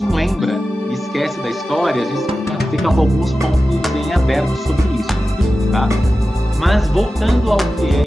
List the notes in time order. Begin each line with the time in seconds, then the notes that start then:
Already playing: C4 D4 F4 A4 A5 D6
0.10 F1, high conga, low conga, shaker
0.28 shaker
0.39 G3 A3 D4 G4 D5 A5 D6
0.44 G4
0.50 A4
1.97 D4 B4
2.16 E4 C5
2.29 F4 D5, high tom
2.47 mid tom
2.60 G4 E5, mid tom
2.78 F4 D5, floor tom
2.89 C2 G3 C4 G4 E5 C6 E6, kick, low conga, shaker
2.94 E4
3.10 shaker
3.22 high conga, shaker
3.41 cross-stick, shaker
3.54 kick, shaker
3.71 high conga, shaker
3.85 D2, cross-stick, clap, shaker
4.03 shaker
4.16 C2, kick, shaker
4.34 shaker
4.47 high conga, shaker
4.65 C2, shaker
4.78 kick, cross-stick, high conga, shaker
4.97 shaker
5.10 G1, clap, high conga, low conga, shaker
5.28 shaker
5.39 A1 G3 A3 C4 E4 C5 A5, kick, hi-hat pedal, low conga, shaker
5.44 A4
5.60 shaker
5.72 high conga, shaker
5.91 cross-stick, shaker
6.04 kick, shaker
6.21 high conga, shaker
6.35 A1, shaker
6.53 shaker
6.66 G1, kick, shaker
6.84 shaker
6.97 high conga, shaker
7.15 C2, shaker
7.28 G4 E5, kick, cross-stick, high conga, shaker
7.47 A1 D5, shaker
7.60 E4 C5, cross-stick, clap, high conga, low conga, shaker
7.77 C2 C4 A4, shaker
7.88 D2 A3 C4 D4 F4 A5 D6, kick, hi-hat pedal, low conga, shaker
7.93 A4